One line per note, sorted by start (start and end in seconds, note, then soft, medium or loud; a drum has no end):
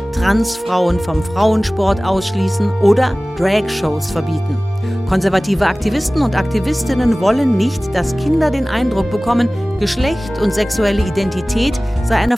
0.00 0.12 C#2 loud
0.00 0.14 C#3 medium
0.00 0.12 A#3 medium
0.00 0.12 F4 medium
0.00 0.10 G#4 soft
0.00 0.12 G#4 medium
0.00 0.12 A#4 soft
0.00 1.64 A#4 loud
0.00 0.13 C#5 soft
0.00 0.14 F5 medium
0.14 0.39 A#1 medium
0.14 1.12 A#3 medium
0.14 0.65 D4 soft
0.14 0.65 F4 medium
0.14 1.36 C5 soft
0.14 1.35 A5 soft
0.14 kick medium
0.14 closed hi-hat medium
0.18 1.37 D5 soft
0.18 1.39 F5 soft
0.41 closed hi-hat soft
0.65 cross-stick medium
0.65 closed hi-hat soft
0.89 1.12 F2 medium
0.89 1.35 D4 medium
0.89 1.35 F4 medium
0.89 kick medium
0.89 closed hi-hat soft
1.14 1.59 F2 loud
1.14 2.11 F3 medium
1.14 kick medium
1.14 closed hi-hat medium
1.39 1.85 D4 soft
1.39 1.85 F4 medium
1.39 2.12 A4 soft
1.39 1.85 A4 medium
1.39 2.13 C5 soft
1.39 2.13 D5 soft
1.39 2.14 G5 medium
1.39 cross-stick medium
1.39 closed hi-hat soft
1.63 2.09 F2 loud
1.63 1.87 G4 medium
1.63 closed hi-hat soft
1.88 2.60 A#3 medium
1.88 2.15 F4 medium
1.88 2.60 F4 medium
1.88 2.61 A4 medium
1.88 kick soft
1.88 closed hi-hat soft
2.11 3.07 G2 loud
2.11 3.09 G3 medium
2.11 2.37 A4 medium
2.11 4.06 D5 soft
2.11 5.53 F5 medium
2.11 5.52 G5 medium
2.11 4.04 A5 soft
2.11 5.53 A5 medium
2.11 5.53 D6 medium
2.16 4.07 F5 medium
2.38 3.15 A#4 loud
2.87 3.56 A#3 medium
2.87 3.56 F4 medium
2.87 3.57 A4 medium
3.11 3.34 D2 loud
3.11 4.07 D3 medium
3.11 3.38 A4 loud
3.36 3.81 D2 medium
3.36 3.87 G4 loud
3.61 3.92 A#3 medium
3.61 3.92 F4 medium
3.61 3.92 A4 medium
3.84 4.07 G2 medium
3.84 4.59 F4 medium
4.06 5.03 G2 loud
4.06 5.05 G3 medium
4.06 4.58 A#3 medium
4.06 4.58 F4 medium
4.06 5.52 A4 soft
4.06 4.58 A4 medium
4.06 5.54 D5 soft
4.13 5.55 F5 medium
4.82 5.28 A#3 medium
4.82 5.28 F4 medium
4.82 5.28 A4 medium
5.06 5.30 D2 loud
5.06 5.53 D3 medium
5.30 5.55 D2 medium
5.30 5.76 F#3 medium
5.30 5.77 B3 medium
5.30 5.77 E4 medium
5.54 5.79 C#2 loud
5.54 6.04 F#4 medium
5.54 6.04 B4 medium
5.54 6.05 B4 soft
5.54 6.05 D#5 soft
5.54 6.06 E5 medium
5.54 6.04 F#5 medium
5.54 6.04 D#6 medium
5.59 5.81 G#4 medium
5.79 6.04 C#2 medium
5.79 6.30 F3 medium
5.79 6.30 A#3 medium
5.79 6.30 D#4 medium
5.79 6.10 F#4 medium
6.02 7.00 C2 medium
6.02 7.02 C3 medium
6.02 7.98 A#3 soft
6.02 9.95 A#3 medium
6.02 7.97 F4 medium
6.02 9.95 F5 medium
6.02 8.01 D6 medium
6.07 6.32 A4 medium
6.07 7.99 D5 soft
6.07 8.00 D#5 medium
6.31 6.76 F3 medium
6.31 6.76 A#3 medium
6.31 6.76 D#4 medium
6.31 6.83 A#4 medium
6.79 7.49 F3 medium
6.79 7.49 A#3 medium
6.79 7.50 D#4 medium
6.79 7.81 A4 loud
7.03 7.26 G2 loud
7.03 8.00 G2 medium
7.28 7.74 G2 medium
7.52 7.98 F3 medium
7.52 7.98 A#3 medium
7.52 7.98 D#4 medium
7.77 8.00 C2 medium
7.77 8.30 G4 medium
7.99 8.96 C2 medium
7.99 9.93 F4 soft
7.99 9.94 A#4 soft
7.99 9.95 D5 soft
7.99 11.43 C6 medium
8.03 8.99 C3 medium
8.03 8.51 F3 medium
8.03 8.52 A#3 medium
8.03 8.52 D#4 medium
8.03 9.96 D#5 medium
8.29 8.56 A#4 medium
8.55 9.57 C5 loud
8.76 9.22 F3 medium
8.76 9.22 A#3 medium
8.76 9.22 D#4 medium
9.00 9.24 G2 loud
9.00 9.97 G2 medium
9.25 9.71 G2 medium
9.25 9.97 F3 medium
9.25 9.97 A#3 medium
9.25 9.98 D#4 medium
9.55 9.80 G4 medium
9.74 9.97 C2 medium
9.79 10.01 F4 medium
9.95 10.94 A1 loud
9.95 10.95 A2 medium
9.95 10.13 G3 medium
9.95 10.14 C4 medium
9.95 11.42 G4 soft
9.95 11.49 C5 loud
9.95 11.44 C5 soft
9.95 11.45 G5 medium
9.95 11.45 A5 medium
9.95 11.43 A5 soft
9.95 kick medium
10.00 10.14 D#4 medium
10.00 10.24 A4 medium
10.00 11.45 D#5 medium
10.00 cross-stick medium
10.00 closed hi-hat medium
10.24 10.69 G3 medium
10.24 10.69 C4 medium
10.24 10.69 D#4 medium
10.24 closed hi-hat soft
10.28 10.70 A#4 medium
10.49 closed hi-hat soft
10.73 11.43 G3 medium
10.73 11.43 C4 medium
10.73 11.43 D#4 medium
10.73 kick soft
10.73 closed hi-hat soft
10.98 11.21 D#2 loud
10.98 11.45 A2 medium
10.98 11.22 A4 loud
10.98 kick medium
10.98 cross-stick medium
10.98 closed hi-hat medium
11.22 11.45 D#2 medium
11.22 11.68 G#4 medium
11.22 closed hi-hat soft
11.46 11.70 G#1 loud
11.46 11.79 B3 medium
11.46 11.96 F#4 medium
11.46 11.79 F#4 medium
11.46 11.95 G#4 medium
11.46 11.97 B4 loud
11.46 11.97 B4 soft
11.46 11.97 D#5 medium
11.46 11.96 F#5 medium
11.46 11.96 A#5 soft
11.46 closed hi-hat soft
11.70 11.94 G#1 loud
11.70 12.29 F4 medium
11.70 kick soft
11.70 cross-stick medium
11.70 closed hi-hat soft
11.93 12.29 A#1 loud
11.93 12.29 A#2 medium
11.93 12.29 A#3 soft
11.93 12.29 F4 medium
11.93 12.29 A#4 loud
11.93 12.29 G5 medium
11.93 12.29 A5 soft
11.93 kick medium
11.93 closed hi-hat medium
11.97 12.29 D4 medium
11.97 12.29 F4 medium
11.97 12.29 D5 medium
11.97 12.29 F5 medium
12.20 closed hi-hat medium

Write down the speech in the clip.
Transfrauen vom Frauensport ausschließen oder Drag-Shows verbieten. Konservative Aktivisten und Aktivistinnen wollen nicht, dass Kinder den Eindruck bekommen, Geschlecht und sexuelle Identität sei eine